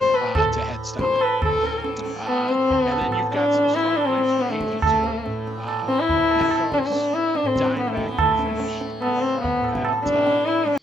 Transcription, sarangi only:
Already playing: C5
0.15 B4
0.37 A4
1.00 C5
1.23 B4
1.44 A4
2.29 B3
2.49 C4
2.72 B3
3.32 D4
3.75 E4
3.96 D4
4.06 C4
4.41 B3
4.52 A3
4.85 A3
5.88 C4
5.99 E4
6.73 D4
6.79 C4
6.85 D4
7.14 E4
7.36 D4
7.47 C4
7.78 B3
7.88 A3
8.12 B3
8.19 A3
9.01 B3
9.21 C4
9.41 B3
10.04 D4
10.46 E4
10.65 D4

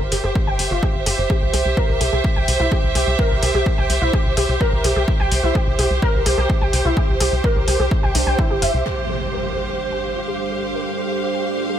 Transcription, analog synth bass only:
0.00 G1
0.12 G1
0.24 G1
0.47 G1
0.59 G1
0.71 G1
0.95 G1
1.06 G1
1.18 G1
1.42 C2
1.54 C2
1.66 C2
1.89 C2
2.01 C2
2.13 C2
2.36 C2
2.48 C2
2.60 C2
2.84 C2
2.95 C2
3.07 C2
3.31 C2
3.43 C2
3.54 C2
3.78 C2
3.90 C2
4.02 C2
4.25 C2
4.37 C2
4.49 C2
4.73 C2
4.84 C2
4.96 C2
5.20 C2
5.31 C2
5.43 C2
5.67 C2
5.79 C2
5.91 C2
6.14 C2
6.26 C2
6.38 C2
6.62 C2
6.73 C2
6.85 C2
7.09 C2
7.20 C2
7.32 C2
7.56 C2
7.68 C2
7.80 C2
8.03 C2
8.15 C2
8.27 C2
8.50 G1
8.62 G1
8.74 C2

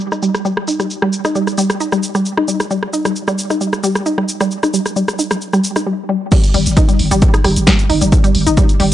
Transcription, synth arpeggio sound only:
0.12 D#4
0.23 G3
0.45 G3
0.68 D#4
0.80 G3
1.02 G3
1.25 D#4
1.35 G3
1.58 G3
1.80 D#4
1.92 G3
2.15 G3
2.37 D#4
2.48 G3
2.71 G3
2.93 D#4
3.05 G3
3.28 G3
3.50 D#4
3.61 G3
3.83 G3
4.06 D#4
4.18 G3
4.40 G3
4.63 D#4
4.74 G3
4.96 G3
5.19 D#4
5.31 G3
5.53 G3
5.76 D#4
5.86 G3
6.09 G3
6.32 G3
6.54 G3
6.77 D#4
6.89 G3
7.11 G3
7.34 D#4
7.44 G3
7.67 G3
7.90 D#4
8.01 G3
8.24 G3
8.47 D#4
8.57 G3
8.80 G3

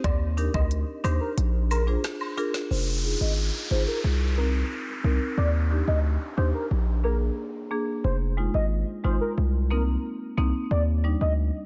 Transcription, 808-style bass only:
0.04 D#2
0.54 D2
1.04 D#2
1.37 A#1
2.71 F1
3.21 G#1
3.71 G#1
4.04 C2
5.04 C2
5.38 D#2
5.88 D2
6.38 D#2
6.71 A#1
8.04 F1
8.54 G#1
9.04 G#1
9.38 C2
10.38 C2
10.71 D#2
11.21 D2

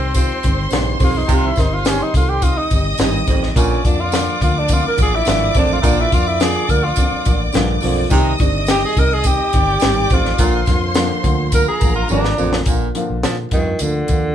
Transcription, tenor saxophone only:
Already playing: C4
0.16 C4
1.04 F4
1.17 D#4
1.33 F4
1.47 E4
1.60 D#4
1.74 F4
1.88 C#4
2.02 D#4
2.16 F4
2.30 G4
2.43 F4
2.57 D#4
3.57 C#4
3.86 D4
4.00 F4
4.43 F4
4.58 D4
4.73 F4
4.88 A#4
5.02 G#4
5.15 E4
5.58 D4
5.73 F4
5.81 D4 E4
6.00 E4
6.13 F4
6.27 E4
6.41 G#4
6.70 A#4
6.84 F4
8.70 G4
8.85 G#4
8.99 A#4
9.13 G#4
9.27 G4
10.14 F4
11.54 A#4
11.68 G#4
11.95 F4
12.11 D4
13.24 F3
13.53 D#3
13.82 D3

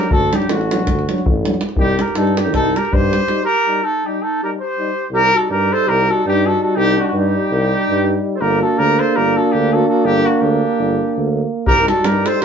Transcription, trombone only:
0.32 F#3
0.70 F#3
1.09 F#3
1.46 F#3
1.77 G3
2.16 G3
2.54 G3
2.93 G3
3.28 G3
3.66 G3
4.06 G3
4.44 G3
4.78 G3
5.11 G3
8.40 A#3
11.68 G3

